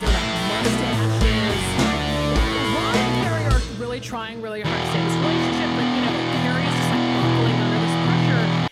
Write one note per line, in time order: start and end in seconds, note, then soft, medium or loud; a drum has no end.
0.06 0.59 A1 medium
0.06 0.61 A2 loud
0.06 0.63 A3 loud
0.06 kick loud
0.06 crash loud
0.36 open hi-hat medium
0.62 0.90 B1 medium
0.62 0.90 B2 loud
0.62 0.91 B3 loud
0.62 snare loud
0.62 open hi-hat medium
0.92 1.19 A1 medium
0.92 1.15 A2 medium
0.92 open hi-hat medium
1.20 1.47 A1 loud
1.20 1.48 A2 medium
1.20 1.49 A3 loud
1.20 kick loud
1.20 open hi-hat medium
1.48 1.77 F#1 loud
1.48 1.76 F#2 medium
1.48 1.77 F#3 loud
1.48 open hi-hat medium
1.78 2.31 D2 medium
1.78 2.34 D3 medium
1.78 2.35 D4 loud
1.78 snare loud
1.78 open hi-hat medium
2.07 open hi-hat medium
2.36 2.89 A1 medium
2.36 2.92 A2 loud
2.36 2.93 A3 loud
2.36 kick loud
2.36 open hi-hat medium
2.64 open hi-hat medium
2.92 3.19 B1 medium
2.92 3.20 B2 loud
2.92 3.21 B3 loud
2.92 snare loud
2.92 open hi-hat medium
3.22 3.48 A1 medium
3.22 3.44 A2 medium
3.22 open hi-hat medium
3.51 kick loud
3.51 crash loud
4.64 4.93 E2 medium
4.64 4.94 B2 loud
4.64 4.96 E3 loud
4.94 5.21 E2 medium
4.94 5.22 B2 medium
4.94 5.23 E3 medium
5.22 5.50 E2 loud
5.22 5.50 B2 loud
5.22 5.52 E3 loud
5.50 5.78 E2 loud
5.50 5.79 B2 loud
5.50 5.80 E3 loud
5.80 6.06 E2 medium
5.80 6.07 B2 medium
5.80 6.08 E3 loud
6.07 6.33 E2 medium
6.07 6.34 B2 loud
6.07 6.34 E3 loud
6.34 6.62 E2 medium
6.34 6.63 B2 medium
6.34 6.64 E3 medium
6.63 6.91 E2 medium
6.63 6.93 B2 loud
6.63 6.93 E3 loud
6.92 7.20 E2 loud
6.92 7.21 B2 loud
6.92 7.22 E3 loud
7.21 7.48 E2 medium
7.21 7.48 B2 medium
7.21 7.50 E3 loud
7.49 7.75 E2 loud
7.49 7.76 B2 loud
7.49 7.78 E3 loud
7.76 8.04 E2 loud
7.76 8.05 B2 loud
7.76 8.06 E3 loud
8.05 8.35 E2 medium
8.05 8.36 B2 loud
8.05 8.36 E3 loud
8.36 8.61 E2 loud
8.36 8.63 B2 loud
8.36 8.63 E3 loud
8.63 8.68 E2 medium
8.63 8.68 B2 medium
8.63 8.68 E3 medium